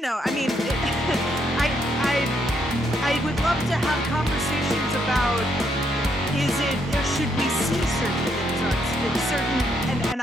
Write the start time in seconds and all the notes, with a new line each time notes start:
0.26 snare
0.48 snare
0.59 snare
0.70 D#1 D#2 A#2 D#3, kick, ride
0.93 ride
1.14 F1 F2 C3 F3, snare, ride
1.37 ride
1.59 D#1 D#2 A#2 D#3, kick, ride
1.82 ride
2.04 B1 B2 F#3 B3, snare, ride
2.26 ride
2.49 D#1 D#2 A#2 D#3, kick, ride
2.71 D#1 D#2 A#2, ride
2.82 snare
2.93 B1 B2 F#3 B3, snare, ride
3.15 D#1 D#2 A#2, ride
3.38 D#1 D#2 A#2 D#3, kick, ride
3.60 D#1 D#2 A#2, ride
3.83 C#2 C#3 G#3 C#4, snare, ride
4.05 D#1 D#2 A#2, ride
4.27 F#1 F#2 C#3 F#3, kick, ride
4.49 ride
4.60 snare
4.71 G#1 G#2 D#3 G#3, snare, ride
4.93 ride
5.15 F#1 F#2 C#3 F#3, kick, ride
5.38 ride
5.60 C#2 C#3 G#3 C#4, snare, ride
5.83 ride
6.05 F#1 F#2 C#3 F#3, kick, ride
6.27 F#1 F#2 C#3, ride
6.38 snare
6.49 C#2 C#3 G#3 C#4, snare, ride
6.71 F#1 F#2 C#3, ride
6.93 F#1 F#2 C#3 F#3, kick, ride
7.15 F#1 F#2 C#3, ride
7.37 D#2 D#3 A#3 D#4, snare
7.59 F#1 F#2 C#3, snare
7.72 snare
7.82 D#1 D#2 A#2 D#3, kick, splash, crash
8.05 ride
8.16 snare
8.26 F1 F2 C3 F3, snare, ride
8.49 ride
8.71 D#1 D#2 A#2 D#3, kick, ride
8.93 ride
9.15 B1 B2 F#3 B3, snare, ride
9.38 ride
9.60 D#1 D#2 A#2 D#3, kick, ride
9.82 D#1 D#2 A#2, ride
10.04 B1 B2 F#3 B3, snare, ride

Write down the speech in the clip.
know, I mean, it, I, I, I would love to have conversations about is it or should we see certain things on st- certain and and